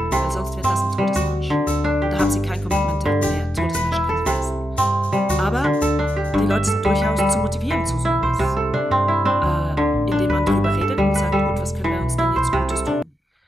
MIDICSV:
0, 0, Header, 1, 4, 480
1, 0, Start_track
1, 0, Key_signature, 1, "major"
1, 0, Tempo, 344630
1, 162, Time_signature, 12, 3, 24, 8
1, 18140, End_track
2, 0, Start_track
2, 0, Title_t, "Kora"
2, 0, Program_c, 0, 46
2, 0, Note_on_c, 0, 52, 84
2, 0, Note_on_c, 0, 64, 76
2, 0, Note_on_c, 0, 67, 76
2, 0, Note_on_c, 0, 69, 64
2, 0, Note_on_c, 0, 71, 63
2, 168, Note_on_c, 0, 48, 85
2, 231, Note_off_c, 0, 52, 0
2, 252, Note_off_c, 0, 71, 0
2, 688, Note_off_c, 0, 67, 0
2, 894, Note_on_c, 0, 60, 84
2, 1369, Note_on_c, 0, 55, 73
2, 1611, Note_on_c, 0, 66, 74
2, 1676, Note_off_c, 0, 48, 0
2, 1676, Note_off_c, 0, 55, 0
2, 1760, Note_off_c, 0, 69, 0
2, 1866, Note_off_c, 0, 64, 0
2, 2092, Note_on_c, 0, 50, 74
2, 2326, Note_on_c, 0, 69, 60
2, 2568, Note_on_c, 0, 62, 81
2, 2810, Note_on_c, 0, 67, 66
2, 2893, Note_off_c, 0, 66, 0
2, 3053, Note_on_c, 0, 43, 82
2, 3120, Note_off_c, 0, 50, 0
2, 3401, Note_off_c, 0, 60, 0
2, 3770, Note_on_c, 0, 55, 80
2, 4161, Note_off_c, 0, 69, 0
2, 4255, Note_on_c, 0, 50, 78
2, 4323, Note_off_c, 0, 55, 0
2, 4487, Note_off_c, 0, 67, 0
2, 4492, Note_on_c, 0, 67, 71
2, 4564, Note_off_c, 0, 43, 0
2, 4564, Note_off_c, 0, 50, 0
2, 4908, Note_off_c, 0, 62, 0
2, 4978, Note_on_c, 0, 52, 76
2, 5218, Note_on_c, 0, 71, 65
2, 5459, Note_on_c, 0, 64, 74
2, 5698, Note_on_c, 0, 69, 65
2, 5936, Note_on_c, 0, 48, 90
2, 6007, Note_off_c, 0, 52, 0
2, 6020, Note_off_c, 0, 71, 0
2, 6460, Note_off_c, 0, 67, 0
2, 6655, Note_on_c, 0, 60, 82
2, 7138, Note_on_c, 0, 55, 71
2, 7381, Note_on_c, 0, 66, 71
2, 7448, Note_off_c, 0, 48, 0
2, 7448, Note_off_c, 0, 55, 0
2, 7533, Note_off_c, 0, 69, 0
2, 7642, Note_off_c, 0, 64, 0
2, 7857, Note_on_c, 0, 50, 82
2, 8103, Note_on_c, 0, 69, 65
2, 8343, Note_on_c, 0, 62, 84
2, 8585, Note_on_c, 0, 67, 63
2, 8669, Note_off_c, 0, 66, 0
2, 8828, Note_on_c, 0, 43, 82
2, 8888, Note_off_c, 0, 50, 0
2, 9060, Note_on_c, 0, 76, 68
2, 9162, Note_off_c, 0, 60, 0
2, 9289, Note_off_c, 0, 69, 0
2, 9295, Note_on_c, 0, 69, 70
2, 9536, Note_on_c, 0, 55, 90
2, 9771, Note_on_c, 0, 71, 66
2, 9991, Note_off_c, 0, 55, 0
2, 10001, Note_off_c, 0, 69, 0
2, 10006, Note_on_c, 0, 69, 68
2, 10007, Note_on_c, 0, 55, 83
2, 10326, Note_off_c, 0, 55, 0
2, 10327, Note_off_c, 0, 43, 0
2, 10500, Note_off_c, 0, 76, 0
2, 10552, Note_off_c, 0, 67, 0
2, 10682, Note_off_c, 0, 62, 0
2, 10732, Note_on_c, 0, 52, 83
2, 11212, Note_on_c, 0, 64, 83
2, 11460, Note_on_c, 0, 72, 64
2, 11544, Note_off_c, 0, 71, 0
2, 11691, Note_on_c, 0, 48, 87
2, 11764, Note_off_c, 0, 52, 0
2, 11841, Note_off_c, 0, 69, 0
2, 11930, Note_on_c, 0, 69, 68
2, 12169, Note_on_c, 0, 62, 75
2, 12415, Note_on_c, 0, 60, 88
2, 12644, Note_off_c, 0, 64, 0
2, 12650, Note_on_c, 0, 64, 72
2, 12883, Note_off_c, 0, 60, 0
2, 12884, Note_off_c, 0, 62, 0
2, 12889, Note_on_c, 0, 60, 84
2, 12890, Note_on_c, 0, 62, 66
2, 13114, Note_off_c, 0, 72, 0
2, 13201, Note_off_c, 0, 48, 0
2, 13611, Note_on_c, 0, 50, 85
2, 13766, Note_off_c, 0, 69, 0
2, 14084, Note_off_c, 0, 62, 0
2, 14089, Note_on_c, 0, 62, 83
2, 14341, Note_on_c, 0, 71, 70
2, 14425, Note_off_c, 0, 60, 0
2, 14581, Note_on_c, 0, 43, 93
2, 14638, Note_off_c, 0, 50, 0
2, 14821, Note_on_c, 0, 76, 65
2, 14832, Note_off_c, 0, 64, 0
2, 15059, Note_on_c, 0, 69, 73
2, 15292, Note_on_c, 0, 55, 82
2, 15530, Note_off_c, 0, 71, 0
2, 15536, Note_on_c, 0, 71, 67
2, 15755, Note_off_c, 0, 55, 0
2, 15768, Note_off_c, 0, 69, 0
2, 15771, Note_on_c, 0, 55, 83
2, 15773, Note_on_c, 0, 69, 68
2, 16075, Note_off_c, 0, 43, 0
2, 16075, Note_off_c, 0, 55, 0
2, 16261, Note_off_c, 0, 76, 0
2, 16428, Note_off_c, 0, 62, 0
2, 16494, Note_on_c, 0, 52, 83
2, 16969, Note_on_c, 0, 64, 86
2, 17215, Note_on_c, 0, 72, 68
2, 17299, Note_off_c, 0, 71, 0
2, 17450, Note_on_c, 0, 48, 92
2, 17514, Note_off_c, 0, 52, 0
2, 17609, Note_off_c, 0, 69, 0
2, 17692, Note_on_c, 0, 69, 63
2, 17921, Note_on_c, 0, 62, 72
2, 18140, Note_off_c, 0, 48, 0
2, 18140, Note_off_c, 0, 62, 0
2, 18140, Note_off_c, 0, 64, 0
2, 18140, Note_off_c, 0, 69, 0
2, 18140, Note_off_c, 0, 72, 0
2, 18140, End_track
3, 0, Start_track
3, 0, Title_t, "Fretless electric bass"
3, 0, Program_c, 1, 35
3, 160, Note_on_c, 1, 36, 88
3, 827, Note_off_c, 1, 36, 0
3, 883, Note_on_c, 1, 43, 89
3, 1319, Note_off_c, 1, 43, 0
3, 1364, Note_on_c, 1, 48, 87
3, 1583, Note_off_c, 1, 48, 0
3, 1606, Note_on_c, 1, 38, 92
3, 2041, Note_off_c, 1, 38, 0
3, 2087, Note_on_c, 1, 50, 86
3, 2196, Note_off_c, 1, 50, 0
3, 2321, Note_on_c, 1, 38, 84
3, 2991, Note_off_c, 1, 38, 0
3, 3048, Note_on_c, 1, 31, 92
3, 3715, Note_off_c, 1, 31, 0
3, 3773, Note_on_c, 1, 38, 98
3, 4208, Note_off_c, 1, 38, 0
3, 4255, Note_on_c, 1, 43, 97
3, 4472, Note_off_c, 1, 43, 0
3, 4492, Note_on_c, 1, 28, 96
3, 4928, Note_off_c, 1, 28, 0
3, 4970, Note_on_c, 1, 40, 90
3, 5081, Note_off_c, 1, 40, 0
3, 5211, Note_on_c, 1, 28, 82
3, 5879, Note_off_c, 1, 28, 0
3, 5931, Note_on_c, 1, 36, 91
3, 6599, Note_off_c, 1, 36, 0
3, 6651, Note_on_c, 1, 43, 91
3, 7089, Note_off_c, 1, 43, 0
3, 7135, Note_on_c, 1, 48, 90
3, 7354, Note_off_c, 1, 48, 0
3, 7369, Note_on_c, 1, 38, 87
3, 7808, Note_off_c, 1, 38, 0
3, 7854, Note_on_c, 1, 50, 83
3, 7965, Note_off_c, 1, 50, 0
3, 8098, Note_on_c, 1, 38, 86
3, 8762, Note_off_c, 1, 38, 0
3, 8813, Note_on_c, 1, 31, 100
3, 9249, Note_off_c, 1, 31, 0
3, 9293, Note_on_c, 1, 43, 106
3, 9404, Note_off_c, 1, 43, 0
3, 9537, Note_on_c, 1, 38, 102
3, 10201, Note_off_c, 1, 38, 0
3, 10252, Note_on_c, 1, 28, 90
3, 10917, Note_off_c, 1, 28, 0
3, 10971, Note_on_c, 1, 35, 90
3, 11407, Note_off_c, 1, 35, 0
3, 11450, Note_on_c, 1, 35, 87
3, 11669, Note_off_c, 1, 35, 0
3, 11682, Note_on_c, 1, 36, 95
3, 12121, Note_off_c, 1, 36, 0
3, 12162, Note_on_c, 1, 48, 104
3, 12275, Note_off_c, 1, 48, 0
3, 12402, Note_on_c, 1, 43, 102
3, 13070, Note_off_c, 1, 43, 0
3, 13126, Note_on_c, 1, 38, 85
3, 13791, Note_off_c, 1, 38, 0
3, 13841, Note_on_c, 1, 33, 92
3, 14279, Note_off_c, 1, 33, 0
3, 14326, Note_on_c, 1, 38, 83
3, 14544, Note_off_c, 1, 38, 0
3, 14564, Note_on_c, 1, 31, 97
3, 15000, Note_off_c, 1, 31, 0
3, 15052, Note_on_c, 1, 43, 110
3, 15158, Note_off_c, 1, 43, 0
3, 15284, Note_on_c, 1, 38, 106
3, 15949, Note_off_c, 1, 38, 0
3, 16001, Note_on_c, 1, 28, 82
3, 16667, Note_off_c, 1, 28, 0
3, 16726, Note_on_c, 1, 35, 95
3, 17160, Note_off_c, 1, 35, 0
3, 17204, Note_on_c, 1, 35, 85
3, 17421, Note_off_c, 1, 35, 0
3, 17450, Note_on_c, 1, 36, 91
3, 17881, Note_off_c, 1, 36, 0
3, 17925, Note_on_c, 1, 48, 99
3, 18033, Note_off_c, 1, 48, 0
3, 18140, End_track
4, 0, Start_track
4, 0, Title_t, "Drums"
4, 165, Note_on_c, 9, 82, 57
4, 304, Note_off_c, 9, 82, 0
4, 641, Note_on_c, 9, 82, 18
4, 781, Note_off_c, 9, 82, 0
4, 883, Note_on_c, 9, 82, 53
4, 1023, Note_off_c, 9, 82, 0
4, 1128, Note_on_c, 9, 82, 18
4, 1248, Note_off_c, 9, 82, 0
4, 1248, Note_on_c, 9, 82, 19
4, 1387, Note_off_c, 9, 82, 0
4, 1610, Note_on_c, 9, 82, 59
4, 1735, Note_off_c, 9, 82, 0
4, 1735, Note_on_c, 9, 82, 17
4, 1875, Note_off_c, 9, 82, 0
4, 2333, Note_on_c, 9, 82, 60
4, 2472, Note_off_c, 9, 82, 0
4, 3051, Note_on_c, 9, 82, 50
4, 3191, Note_off_c, 9, 82, 0
4, 3534, Note_on_c, 9, 82, 19
4, 3673, Note_off_c, 9, 82, 0
4, 3774, Note_on_c, 9, 82, 60
4, 3914, Note_off_c, 9, 82, 0
4, 4012, Note_on_c, 9, 82, 18
4, 4151, Note_off_c, 9, 82, 0
4, 4487, Note_on_c, 9, 82, 69
4, 4608, Note_off_c, 9, 82, 0
4, 4608, Note_on_c, 9, 82, 17
4, 4748, Note_off_c, 9, 82, 0
4, 5208, Note_on_c, 9, 82, 72
4, 5347, Note_off_c, 9, 82, 0
4, 5937, Note_on_c, 9, 82, 63
4, 6046, Note_off_c, 9, 82, 0
4, 6046, Note_on_c, 9, 82, 23
4, 6186, Note_off_c, 9, 82, 0
4, 6652, Note_on_c, 9, 82, 68
4, 6791, Note_off_c, 9, 82, 0
4, 7007, Note_on_c, 9, 82, 22
4, 7136, Note_off_c, 9, 82, 0
4, 7136, Note_on_c, 9, 82, 23
4, 7276, Note_off_c, 9, 82, 0
4, 7377, Note_on_c, 9, 82, 67
4, 7516, Note_off_c, 9, 82, 0
4, 7745, Note_on_c, 9, 82, 20
4, 7884, Note_off_c, 9, 82, 0
4, 7987, Note_on_c, 9, 82, 23
4, 8099, Note_off_c, 9, 82, 0
4, 8099, Note_on_c, 9, 82, 67
4, 8239, Note_off_c, 9, 82, 0
4, 8465, Note_on_c, 9, 82, 23
4, 8604, Note_off_c, 9, 82, 0
4, 8697, Note_on_c, 9, 82, 22
4, 8837, Note_off_c, 9, 82, 0
4, 18140, End_track
0, 0, End_of_file